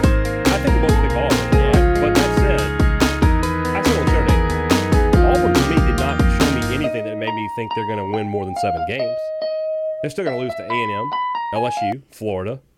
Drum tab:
HH |oooooooo|oooooooo|oooooooo|oooooooo|
SD |--o---o-|--o---o-|--o---o-|--o---o-|
BD |o--oo--o|o--o-o-o|---oo--o|o--o-o--|

HH |--------|--------|--------|
SD |--------|--------|--------|
BD |--------|--------|--------|